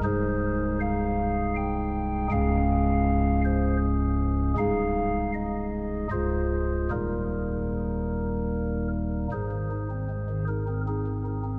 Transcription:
<<
  \new Staff \with { instrumentName = "Pipe organ" } { \time 3/4 \key aes \major \tempo 4 = 78 c''4 f''4 g''4 | f''4. c''8 r4 | f''4 ees''4 c''4 | bes'2~ bes'8 r8 |
<ees' aes' c''>4. bes'8 <c' ees' aes'>4 | }
  \new Staff \with { instrumentName = "Pipe organ" } { \clef bass \time 3/4 \key aes \major << { <c, aes ees' aes'>2. | <des, aes des' aes'>2. | <c, aes ees' aes'>2 <des, aes f' aes'>4 | <ees, g bes ees'>2. |
aes,16 ees16 ees'16 c'16 aes16 ees16 ees'16 c'8 ees16 ees'16 c'16 | } \\ { c,,2. | des,,2. | c,,2 des,,4 | ees,,2. |
aes,,2. | } >> }
>>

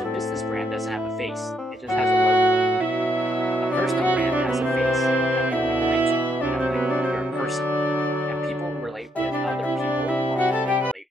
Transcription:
<<
  \new Staff \with { instrumentName = "Recorder" } { \time 6/8 \key a \dorian \tempo 4. = 66 a'4. r4. | fis''4. e''4. | d''16 e''16 fis''16 e''16 d''16 b'16 c''4. | e''4. d''16 c''16 b'16 d''16 c''8 |
d''2~ d''8 r8 | e''16 d''16 c''16 e''16 d''8 e''8 fis''16 a''16 g''16 b''16 | }
  \new Staff \with { instrumentName = "Viola" } { \time 6/8 \key a \dorian e'2~ e'8 r8 | fis'4. e'4. | d'16 e'16 fis'16 e'16 d'16 b16 c'4. | e'4. d'16 c'16 b16 d'16 c'8 |
d'2~ d'8 r8 | e'16 d'16 c'16 e'16 d'8 e'8 fis'16 a'16 g'16 b'16 | }
  \new Staff \with { instrumentName = "Bassoon" } { \clef bass \time 6/8 \key a \dorian c'4. e'8 d'8 c'8 | fis2.~ | fis4. e4. | d8 d8 e8 fis4. |
fis2~ fis8 r8 | g4. g4. | }
  \new Staff \with { instrumentName = "Trombone" } { \clef bass \time 6/8 \key a \dorian a,2~ a,8 r8 | a,4. b,4. | c2. | b,4. c4. |
d2~ d8 r8 | c2. | }
>>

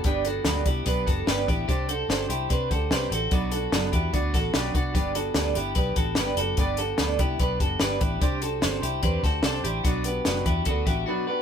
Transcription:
<<
  \new Staff \with { instrumentName = "Clean electric guitar" } { \time 4/4 \key b \phrygian \tempo 4 = 147 <d' g'>8 <fis' a'>4 <e' g'>8 <g' b'>8 <fis' a'>8 <g' b'>8 <e' g'>8 | <d' g'>8 <fis' a'>4 <e' g'>8 <g' b'>8 <fis' a'>8 <g' b'>8 <fis' a'>8 | <d' fis'>8 <fis' a'>4 <e' g'>8 <d' fis'>8 <fis' a'>8 <d' g'>8 <d' fis'>8 | <d' g'>8 <fis' a'>4 <e' g'>8 <g' b'>8 <fis' a'>8 <g' b'>8 <fis' a'>8 |
<d' g'>8 <fis' a'>4 <e' g'>8 <g' b'>8 <fis' a'>8 <g' b'>8 <e' g'>8 | <d' g'>8 <fis' a'>4 <e' g'>8 <g' b'>8 <fis' a'>8 <d' a'>8 <e' g'>8 | <d' fis'>8 <g' b'>4 <e' g'>8 <fis' a'>8 <e' g'>8 <d' fis'>8 <g' b'>8 | }
  \new Staff \with { instrumentName = "Steel-string acoustic guitar" } { \time 4/4 \key b \phrygian <g, g b d' g' b'>8 <b d' g' b'>8 <g, g b d' g' b'>8 <b d' g' b'>8 <b d' g' b'>8 <b d' g' b'>8 <g, g b d' g' b'>8 <b d' g' b'>8 | <c c' d' g' c''>8 <d' g' c''>8 <c c' d' g' c''>8 <d' g' c''>8 <c' d' g' c''>8 <d' g' c''>8 <c c' d' g' c''>8 <d' g' c''>8 | <b, fis b d' fis' b'>8 <b d' fis' b'>8 <b, fis b d' fis' b'>8 <b d' fis' b'>8 <b d' fis' b'>8 <b d' fis' b'>8 <b, fis b d' fis' b'>8 <b d' fis' b'>8 | <g, g b d' g' b'>8 <b d' g' b'>8 <g, g b d' g' b'>8 <b d' g' b'>8 <b d' g' b'>8 <b d' g' b'>8 <g, g b d' g' b'>8 <b d' g' b'>8 |
<g, g b d' g' b'>8 <b d' g' b'>8 <g, g b d' g' b'>8 <b d' g' b'>8 <b d' g' b'>8 <b d' g' b'>8 <g, g b d' g' b'>8 <b d' g' b'>8 | <c c' d' g' c''>8 <d' g' c''>8 <c c' d' g' c''>8 <d' g' c''>8 <c' d' g' c''>8 <d' g' c''>8 <c c' d' g' c''>8 <d' g' c''>8 | <b, fis b d' fis' b'>8 <b d' fis' b'>8 <b, fis b d' fis' b'>8 <b d' fis' b'>8 <b d' fis' b'>8 <b d' fis' b'>8 <b, fis b d' fis' b'>8 <b d' fis' b'>8 | }
  \new Staff \with { instrumentName = "Fingered electric bass" } { \clef bass \time 4/4 \key b \phrygian g,,4 d,8 c,8 b,,8 fis,,8 g,,8 a,,8 | c,4 g,,8 c,8 c8 d,8 c,8 a,,8 | b,,4 fis,,8 e,8 d,8 a,,8 b,,8 c,8 | g,,4 d,8 g,,8 b,,8 a,,8 g,,8 fis,,8 |
g,,4 d,8 c,8 b,,8 fis,,8 g,,8 a,,8 | c,4 g,,8 c,8 e,8 d,8 c,8 a,,8 | b,,4 fis,,8 e,8 d,8 a,,8 r4 | }
  \new DrumStaff \with { instrumentName = "Drums" } \drummode { \time 4/4 <hh bd>8 hh8 <hh sn>8 <hh bd>8 <hh bd>8 <hh bd>8 <hh sn>8 <hh bd>8 | <hh bd>8 hh8 <hh sn>8 hh8 <hh bd>8 <hh bd>8 <hh sn>8 hh8 | <hh bd>8 hh8 <hh sn>8 <hh bd>8 <hh bd>8 <hh bd sn>8 <hh sn>8 <hh bd>8 | <hh bd>8 hh8 <hh sn>8 hh8 <hh bd>8 <hh bd>8 <hh sn>8 hh8 |
<hh bd>8 hh8 <hh sn>8 <hh bd>8 <hh bd>8 <hh bd>8 <hh sn>8 <hh bd>8 | <hh bd>8 hh8 <hh sn>8 hh8 <hh bd>8 <hh bd sn>8 <hh sn>8 hh8 | <hh bd>8 hh8 <hh sn>8 <hh bd>8 <hh bd>8 <hh bd>8 r4 | }
>>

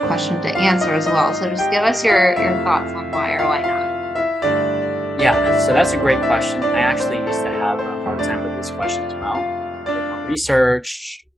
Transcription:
<<
  \new Staff \with { instrumentName = "Grand piano" } { \time 4/4 \key f \major \tempo 4 = 116 << { d''4 f''8 ees''8 ees''4 g''4 | f''8 e''4. e''8 f''8 f''4 | e''8 d''4. d''32 e''32 d''16 e''8 c''8. d''16 | e''8. d''8. c''8 a'8 a'8 c''8. d''16~ |
d''4 f''4 f''4 d''4 | } \\ { d'4 f'8 ees'8 ees'4 g'4 | f'8 e'4. e'8 f'8 f'4 | e'8 d'4. d'16 d'16 e'8 c'8. d'16 | e'8. d'8. c'8 a8 a8 c'8. d'16~ |
d'4 f'4 f'4 d'4 | } >> }
  \new Staff \with { instrumentName = "Grand piano" } { \clef bass \time 4/4 \key f \major <aes, ees c'>4. r2 r8 | r8 <f, c a>2.~ <f, c a>8 | r8 <g, d a>2 <g, d a>8 r8 <a, e c'>8 | r4 <a, e c'>8 r2 <f, c a>8~ |
<f, c a>4 r2. | }
>>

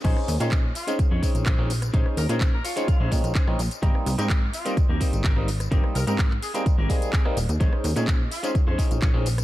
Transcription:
<<
  \new Staff \with { instrumentName = "Horn section" } { \time 4/4 \key bes \dorian \tempo 4 = 127 r4. f'8 r2 | r8 bes'16 bes'16 r16 bes'16 f'4. r4 | r4. f'8 r2 | r8 bes'16 bes'16 r8 aes'16 aes'16 r8 aes'8. r8. |
r4. f'8 r2 | }
  \new Staff \with { instrumentName = "Clean electric guitar" } { \time 4/4 \key bes \dorian << { r1 | r4. des''8 f''4 aes''4 | r1 | r1 |
r1 | } \\ { <des' ees' aes' c''>16 r8 <des' ees' aes' c''>8 r8 <des' ees' aes' c''>16 r16 <des' ees' aes' des''>16 r8 <des' ees' aes' c''>16 r8. | <des' ees' aes' c''>16 r8 <des' ees' aes' c''>8 r8 <des' ees' aes' des''>16 r16 <des' ees' aes' c''>16 r8 <des' ees' aes' c''>16 r8. | <c' g' bes'>16 r8 <c' g' bes'>8 r8 <c' g' bes'>16 r16 <c' g' bes'>16 r8 <c' g' bes'>16 r8. | <c' g' bes'>16 r8 <c' g' bes'>8 r8 <c' g' bes'>16 r16 <c' g' bes'>16 r8 <c' g' bes'>16 r8. |
<des' ees' aes' c''>16 r8 <des' ees' aes' c''>8 r8 <des' ees' aes' c''>16 r16 <des' ees' aes' c''>16 r8 <des' ees' aes' des''>16 r8. | } >> }
  \new Staff \with { instrumentName = "Clav" } { \time 4/4 \key bes \dorian <aes des' ees' c''>8. <aes c' des' ees'>16 r8. <aes c' des' ees'>8 r16 <aes c' des' ees'>8 r16 <aes c' des' ees'>16 r8 | <aes des' ees' c''>8. <aes c' des' ees'>16 r8. <aes c' des' ees'>8 r16 <aes c' des' ees'>8 r16 <aes c' des' ees'>16 r8 | <g bes c' ees'>8. <g bes c' ees'>16 r8. <g bes c' ees'>8 r16 <g bes c' ees'>8 r16 <g bes c' ees'>16 r8 | <g bes c' ees'>8. <g bes c' ees'>16 r8. <g bes c' ees'>8 r16 <g bes c' ees'>8 r16 <g bes c' ees'>16 r8 |
<aes des' ees' c''>8. <aes c' des' ees'>16 r8. <aes c' des' ees'>8 r16 <aes c' des' ees'>8 r16 <aes c' des' ees'>16 r8 | }
  \new Staff \with { instrumentName = "Analog synth bass" } { \clef bass \time 4/4 \key bes \dorian bes,,16 r16 ees,16 bes,8. r8 f,16 f,16 r16 bes,,16 bes,,16 bes,,8. | bes,,16 r16 ees,16 bes,8. r8. bes,,16 bes,16 bes,,16 r16 bes,,16 bes,,16 r16 | aes,,16 r16 c,16 aes,8. r8 ees,16 ees,16 r16 aes,,16 aes,,16 aes,,8. | aes,,16 r16 c,16 aes,8. r8. aes,,16 r4 ees,,16 ees,16 |
bes,,16 r16 ees,16 bes,8. r8 f,16 f,16 r16 bes,,16 bes,,16 bes,,8. | }
  \new DrumStaff \with { instrumentName = "Drums" } \drummode { \time 4/4 <cymc hh bd tamb>16 ss16 <hho tamb>16 <hh tamb>16 <hc hh bd tamb>8 <hho tamb>16 <hh tamb>16 <hh bd tamb>8 <hho bd tamb>16 <hh tamb>16 <hc hh bd tamb>8 <hho tamb>16 <hh ss tamb>16 | <hh bd tamb>16 ss16 <hho tamb>16 <hh tamb>16 <hc hh bd tamb>8 <hho tamb>16 <hh tamb>16 <hh bd tamb>8 <hho bd tamb>16 <hh tamb>16 <hc hh bd tamb>16 ss16 <hho tamb>16 <hh tamb>16 | <hh bd tamb>16 ss16 <hho tamb>16 <hh tamb>16 <hc hh bd tamb>8 <hho tamb>16 <hh tamb>16 <hh bd tamb>8 <hho bd tamb>16 <hh tamb>16 <hc hh bd tamb>8 <hho tamb>16 <hh ss tamb>16 | <hh bd tamb>16 ss16 <hho tamb>16 <hh tamb>16 <hc hh bd tamb>16 hc16 <hho tamb>16 <hh tamb>16 <hh bd tamb>8 <hho bd tamb>16 <hh tamb>16 <hc hh bd tamb>16 ss16 <hho tamb>16 <hh tamb>16 |
<hh bd tamb>16 ss16 <hho tamb>16 <hh tamb>16 <hc hh bd tamb>8 <hho tamb>16 <hh tamb>16 <hh bd tamb>8 <hho bd tamb>16 <hh tamb>16 <hc hh bd tamb>8 <hho tamb>16 <hh ss tamb>16 | }
>>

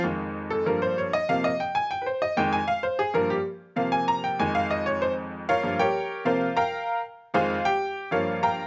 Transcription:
<<
  \new Staff \with { instrumentName = "Upright piano" } { \time 4/4 \key f \minor \tempo 4 = 193 r4. a'8 bes'8 c''8 des''8 ees''8 | f''8 ees''8 g''8 aes''8 g''8 <b' c''>8 ees''8 g''8 | aes''8 f''8 c''8 aes'8 bes'8 g'8 r4 | f''8 aes''8 bes''8 g''8 aes''8 f''8 ees''8 des''8 |
c''8 r4 <f' bes' des'' f''>4 <g' bes' des'' g''>4. | <f' bes' c'' f''>4 <bes' f'' g'' bes''>4. r4 <f' aes' c'' f''>8~ | <f' aes' c'' f''>8 <g' g''>4. <f' bes' des'' f''>4 <bes' f'' g'' bes''>4 | }
  \new Staff \with { instrumentName = "Upright piano" } { \clef bass \time 4/4 \key f \minor <f, ees aes>2 <g, f bes>4. r8 | <c f bes>8 r2. <f, ees aes>8 | r2 <g, f bes>8 r4. | <c f bes>2 <f, ees aes>2~ |
<f, ees aes>2 <g, f bes>8 r4. | <c f bes>8 r2. <f, ees aes>8 | r2 <g, f bes>4. r8 | }
>>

